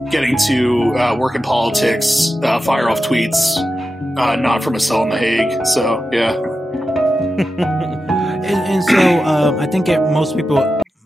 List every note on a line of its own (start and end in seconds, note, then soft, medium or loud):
0.00 3.52 C#2 medium
0.00 0.35 E5 medium
0.31 2.14 G#2 soft
0.31 0.81 G#5 medium
0.77 2.60 C#3 soft
0.81 1.53 F#5 medium
1.49 1.73 E5 medium
1.70 2.64 G#3 medium
1.70 2.67 D#5 medium
2.18 3.09 E3 soft
2.65 3.54 G#3 soft
2.65 2.89 C#5 medium
2.88 3.35 D#5 medium
3.11 3.55 E3 soft
3.32 3.57 E5 medium
3.56 7.15 F#2 medium
3.56 4.20 F#5 medium
4.00 5.78 C#3 soft
4.25 4.88 C#5 medium
4.46 6.24 A3 medium
4.93 5.39 D#5 medium
5.37 6.28 F#4 medium
5.37 5.61 E5 medium
5.60 5.83 F#5 medium
5.81 6.72 C#4 medium
5.81 6.29 C5 medium
6.27 7.17 F#4 soft
6.27 6.85 C#5 medium
6.74 7.18 C#4 medium
6.88 6.95 E5 medium
6.96 7.66 D#5 loud
7.19 10.79 F#2 medium
7.62 9.40 D#3 medium
7.62 8.05 F#5 medium
8.09 9.86 F#3 medium
8.09 8.55 G#5 medium
8.53 9.00 A5 medium
8.97 9.86 D#4 medium
8.97 9.45 F#5 loud
9.43 10.33 A3 medium
9.43 9.90 C5 medium
9.88 10.79 D#4 medium
9.88 10.55 D#5 medium
10.35 10.81 A3 medium
10.56 10.82 E5 medium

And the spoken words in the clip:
getting to uh, work in politics, uh, fire off tweets, uh, not from a cell in the Hague. So yeah, and, and so um, I think it, most people